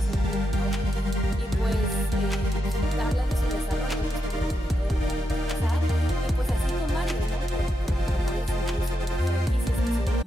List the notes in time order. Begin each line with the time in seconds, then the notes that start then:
Already playing: G1 G3 G4 A#4 F5 A5
0.13 kick, closed hi-hat
0.24 G1 G3 G4 A#4 F5 A5
0.33 closed hi-hat
0.53 G1 G3 G4 A#4 F5 G5, closed hi-hat
0.73 clap, closed hi-hat
0.83 G1 G3 G4 A#4 F5 C6
0.93 closed hi-hat
1.12 closed hi-hat
1.23 G1 G3 G4 A#4 F5 A#5
1.32 kick, closed hi-hat
1.52 G1 G3 G4 A#4 F5 A5, kick, closed hi-hat
1.72 kick, closed hi-hat
1.83 G1 G3 G4 A#4 F5 A5
1.92 closed hi-hat
2.12 G1 G3 G4 A#4 F5 G5, closed hi-hat
2.32 clap, closed hi-hat
2.42 G1 G3 G4 A#4 F5 C6
2.52 closed hi-hat
2.71 closed hi-hat
2.82 G1 D#4 A#4 D5 F5 A#5
2.91 closed hi-hat
3.11 D#4 A#4 D5 G5, kick, closed hi-hat
3.31 kick, closed hi-hat
3.41 D#1 D#4 A#4 D5 F5 G5
3.51 closed hi-hat
3.71 D#1 D#4 A#4 D5 F5 G5, closed hi-hat
3.91 clap, closed hi-hat
4.01 D#1 D#4 A#4 D5 F5 C6
4.10 closed hi-hat
4.30 closed hi-hat
4.41 D#1 D#4 A#4 D5 F5 A#5
4.50 kick, closed hi-hat
4.70 D#1 D#4 A#4 D5 F5 G5, kick, closed hi-hat
4.90 kick, closed hi-hat
5.00 D#1 D#4 A#4 D5 F5 G5
5.10 closed hi-hat
5.30 D#1 D#4 A#4 D5 F5 G5, closed hi-hat
5.50 clap, closed hi-hat
5.60 D#2 D#4 A#4 D5 F5 C6
5.69 closed hi-hat
5.89 D#2 D#4 A#4 D5 F5 G5, closed hi-hat
6.09 F1 F4 C5 D#5 G5 C6, closed hi-hat
6.29 F1 F4 C5 D#5 G5 A5, kick, closed hi-hat
6.49 kick, closed hi-hat
6.59 F1 F4 C5 D#5 G5 A5
6.69 closed hi-hat
6.89 F1 F4 C5 D#5 G5 A5, closed hi-hat
7.08 clap, closed hi-hat
7.19 F1 F4 C5 D#5 G5 A5
7.28 closed hi-hat
7.48 closed hi-hat
7.59 F1 F4 C5 D#5 G5 C6
7.68 kick, closed hi-hat
7.88 F1 F4 C5 D#5 G5 A5, kick, closed hi-hat
8.08 kick, closed hi-hat
8.18 F1 F4 C5 D#5 G5 A5
8.28 closed hi-hat
8.48 F1 F4 C5 D#5 G5 A5, closed hi-hat
8.68 clap, closed hi-hat
8.78 F1 F4 C5 D#5 G5 A5
8.87 closed hi-hat
9.07 closed hi-hat
9.18 F2 F4 C5 D#5 G5 C6
9.27 closed hi-hat
9.47 A#1 A#3 A#4 C5 D5, kick, closed hi-hat
9.67 kick, closed hi-hat
9.77 A#1 A#3 A#4 C5 D5 A5
9.87 closed hi-hat
10.06 A#1 A#3 A#4 C5 D5 G5, closed hi-hat